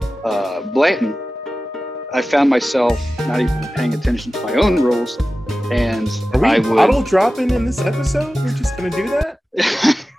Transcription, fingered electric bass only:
2.90 D#2
3.19 D#3
3.76 D#3
5.20 G#1
5.48 G#2
6.06 G#2
7.49 C#2
7.77 C#3
8.35 C#3

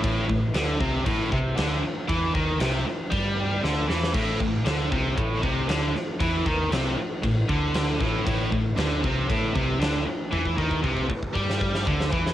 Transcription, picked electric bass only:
0.04 A1
0.29 A1
0.55 D2
0.81 C2
1.06 A1
1.32 C2
1.57 D2
2.09 E2
2.35 D#2
2.60 C2
3.11 G2
3.63 D2
3.89 E2
4.15 A1
4.40 A1
4.65 D2
4.92 C2
5.18 A1
5.43 C2
5.69 D2
5.95 muted picked electric bass stroke
6.21 E2
6.46 D#2
6.72 C2
6.98 muted picked electric bass stroke
7.23 A1
7.49 D2
8.01 A1
8.27 A1
8.52 A1
8.77 D2
9.04 C2
9.30 A1
9.55 C2
9.80 D2
10.06 muted picked electric bass stroke
10.33 E2
10.58 D#2
10.84 C2
11.36 G2
11.87 D2
12.12 E2

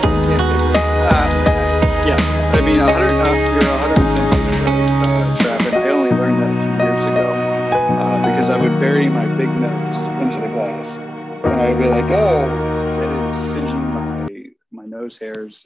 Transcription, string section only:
Already playing: D#3 D#4
0.04 G#4 B4
2.52 C#3 C#4 D#4
5.74 B2 B3 D#4 F#4
8.61 D#2 D#3 A#3
11.46 D#3 D#4 F#4 A#4

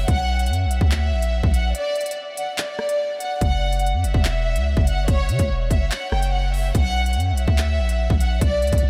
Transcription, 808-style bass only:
0.08 B1
0.50 F#2
0.65 B1
0.81 D2
1.12 A#1
1.43 A#1
3.41 F#1
3.93 F#2
4.04 F#1
4.14 E1
4.56 C#2
4.77 F#1
4.98 G1
5.08 F#1
5.29 C#3
5.39 C#2
5.50 E1
5.71 F#1
6.12 F#1
6.75 B1
7.16 F#2
7.32 B1
7.48 D2
7.79 A#1
8.10 A#1
8.41 B1
8.62 C#2
8.73 B1
8.83 B1

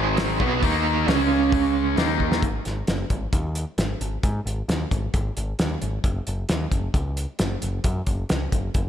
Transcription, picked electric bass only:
Already playing: G#1
0.40 B1
0.63 D#2
1.08 C#2
1.98 D#2
2.43 G#1
2.66 G#1
2.88 F#1
3.10 G#1
3.33 D#2
3.78 G#1
4.01 G#1
4.24 G#2
4.46 G#1
4.68 D#2
4.92 G#1
5.14 G#1
5.37 G#1
5.60 D#2
5.82 G#1
6.04 F#1
6.28 F#1
6.50 D#2
6.72 F#1
6.94 C#2
7.40 F#1
7.63 F#1
7.85 F#2
8.07 F#1
8.31 C#2
8.53 F#1
8.75 F#1

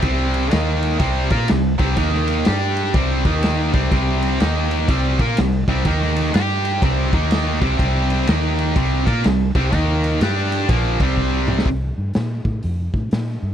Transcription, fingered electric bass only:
0.03 C2
0.52 D#2
1.00 C2
1.31 A#2
1.50 C2
1.80 C2
1.97 D#2
2.48 G2
2.95 C2
3.25 D#2
3.74 C2
3.92 C2
4.41 D#2
4.89 C2
5.19 A#2
5.38 C2
5.68 C2
5.85 D#2
6.35 G2
6.82 C2
7.13 D#2
7.62 C2
7.79 C2
8.28 D#2
8.76 C2
9.07 A#2
9.25 C2
9.55 C2
9.73 D#2
10.21 G2
10.69 A#1
11.01 C2
11.66 C2
11.98 G2
12.16 A#2
12.45 A2
12.64 F2
12.94 A2
13.12 A#2
13.42 G2

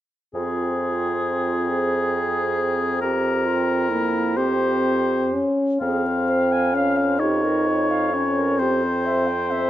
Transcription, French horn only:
0.35 C4
3.03 C4
3.91 A#3
4.37 C4
5.33 C#4
5.82 C4
6.74 C#4
7.19 D#4
8.13 C#4
8.59 C4
9.49 C4

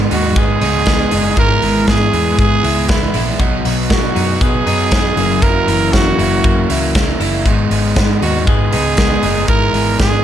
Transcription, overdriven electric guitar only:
Already playing: G#3 B3 D#4
0.11 D#3 G#3 B3 D#4
0.61 D#3 G#3 B3 D#4
0.87 D#3 G#3 B3 D#4
1.11 D#3 G#3 B3 D#4
1.37 G#2 E3 G#3 B3 E4
1.62 E3 G#3 B3 E4
2.13 E3 G#3 B3 E4
2.63 E3 G#3 B3 E4
2.89 E3 G#3 B3 E4
3.13 E3 G#3 B3 E4
3.39 B2 F#3 B3 D#4
3.65 B2 F#3 B3 D#4
4.15 B2 F#3 B3 D#4
4.66 B2 F#3 B3 D#4
4.91 B2 F#3 B3 D#4
5.17 C#3 E3 A#3 E4
5.42 F#2 C#3 E3 A#3 E4
5.67 C#3 E3 A#3 E4
6.18 C#3 E3 A#3 E4
6.69 C#3 E3 A#3 E4
6.95 C#3 E3 A#3 E4
7.20 C#3 E3 A#3 E4
7.46 G#2 D#3 G#3 B3 D#4
7.71 D#3 G#3 B3 D#4
8.22 D#3 G#3 B3 D#4
8.72 D#3 G#3 B3 D#4
8.98 D#3 G#3 B3 D#4
9.23 D#3 G#3 B3 D#4
9.48 G#2 E3 G#3 B3 E4
9.73 E3 G#3 B3 E4

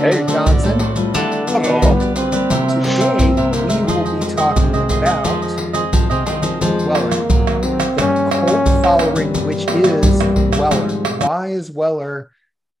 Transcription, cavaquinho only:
Already playing: A4 C5 D5
0.11 muted cavaquinho stroke
0.27 A4 C5 D5
0.63 A4 C5 D5
0.79 F#4 A4 C5 D5
0.96 A4 C5 D5
1.14 F4 G4 B4 D5
1.32 G4 B4 D5
1.48 muted cavaquinho stroke
1.64 G4 B4 D5
2.00 G4 B4 D5
2.16 F4 G4 B4 D5
2.33 G4 B4 D5
2.51 E4 A#4 C5 E5
2.69 A#4 C5 E5
2.85 muted cavaquinho stroke
3.01 A#4 C5 E5
3.37 A#4 C5 E5
3.53 E4 A#4 C5 E5
3.69 A#4 C5 E5
3.87 F4 G#4 C5 D#5
4.05 G#4 C5 D#5
4.21 muted cavaquinho stroke
4.37 G#4 C5 D#5
4.74 G#4 C5 D#5
4.89 F4 G#4 C5 D#5
5.06 G#4 C5 D#5
5.24 F4 G#4 C5 D#5
5.42 G#4 C5 D#5
5.57 muted cavaquinho stroke
5.73 G#4 C5 D#5
6.10 G#4 C5 D#5
6.25 F4 G#4 C5 D#5
6.42 G#4 C5 D#5

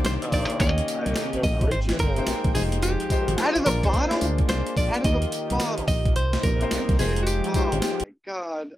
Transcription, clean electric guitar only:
0.06 C5
0.34 D5
0.61 D#5
1.44 D#5
1.72 C5
2.00 A#4
2.55 G#4
2.83 G4
3.40 F4
3.66 A#4
3.84 C5
4.49 C5
4.77 D5
5.05 D#5
5.88 D#5
6.16 C5
6.43 A#4
6.99 G#4
7.23 F#4
7.27 G4

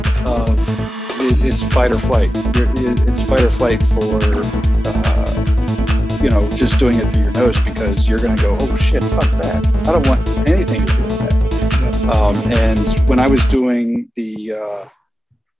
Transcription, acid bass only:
0.05 A3
0.16 A3
0.26 E4
0.37 B3
0.47 A3
0.57 E4
0.68 A3
0.78 A3
1.30 A3
1.41 A3
1.51 A3
1.62 A3
1.72 A3
1.82 B3
1.93 A3
2.03 A3
2.14 A3
2.35 E4
2.45 A3
2.55 A3
2.66 A3
2.76 A3
2.87 A3
2.97 A3
3.07 B3
3.18 A3
3.28 A3
3.39 A3
3.60 E4
3.70 A3
3.80 A3
3.91 A3
4.01 A3
4.12 A3
4.22 A3
4.33 B3
4.43 A3
4.53 A3
4.64 A3
4.85 E4
4.95 A3
5.05 A3
5.16 A3
5.26 A3
5.37 A3
5.47 A3
5.58 B3
5.68 A3
5.78 A3
5.89 A3
6.10 E4
6.20 A3
6.30 A3
6.41 A3
6.51 A3
6.62 A3
6.72 A3
6.82 B3
6.93 A3
7.03 A3
7.14 A3
7.35 E4
7.45 A3
7.55 A3
7.66 A3
7.76 A3
7.87 A3
7.97 A3
8.07 A3
8.18 A3
8.28 A3
8.39 A3
8.49 G#3
8.60 A3
8.70 A3
8.80 A3
9.01 E4
9.12 A3
9.22 A3
9.32 A3
9.43 A3
9.53 A3
9.64 A3
9.74 G#3
9.85 A3
9.95 A3
10.05 A3
10.26 E4
10.37 A3
10.47 A3
10.58 A3
10.68 A3
10.78 A3
10.89 A3
10.99 G#3
11.10 A3
11.20 A3
11.30 A3
11.51 E4
11.62 A3
11.72 A3
11.82 A3
11.93 A3
12.03 A3
12.14 A3
12.24 G#3
12.35 A3
12.45 A3
12.55 A3
12.76 E4
12.87 A3
12.97 A3
13.07 A3
13.18 A3
13.28 A3
13.39 A3
13.49 G#3

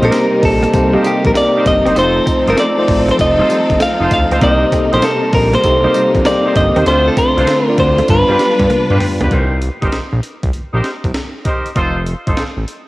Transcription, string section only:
Already playing: C3 G3 A#3 D#4
1.96 F3 C4 A4
4.41 C3 G3 A#3
6.87 D3 A3 C4 F4
8.08 G3 D4 B4

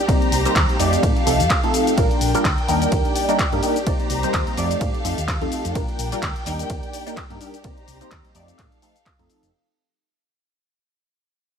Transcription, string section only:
Already playing: G4
0.09 C5 A#5
0.79 A4 F5
1.98 D4 A#4 G5
2.69 G4 D5
3.87 C5 A#5
4.57 A4 F5
5.76 D4 A#4 G5
6.46 G4 D5
7.65 C5 A#5
8.36 A4 F5

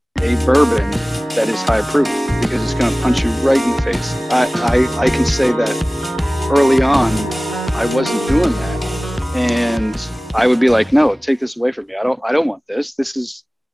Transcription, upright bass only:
0.19 D#2
0.94 A#1
2.28 A#1
3.18 D#2
3.94 A#1
4.68 D#2
5.07 D#2
5.81 D#2
6.19 D#2
6.94 A#1
8.29 A#1
9.18 D#2
9.93 A#1
10.68 F#2
11.05 D#2
11.80 D#2

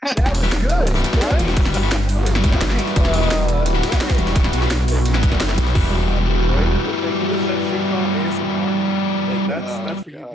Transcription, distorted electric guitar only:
0.43 G3 E4 F#4 B4
0.95 G3 E4 F#4 B4
1.83 G3 E4 F#4 B4
2.35 G3 E4 F#4 B4
3.22 G3 E4 F#4 B4
3.74 G3 E4 F#4 B4
4.61 G3 E4 F#4 B4
5.14 G3 E4 F#4 B4
5.75 G3 E4 F#4 B4

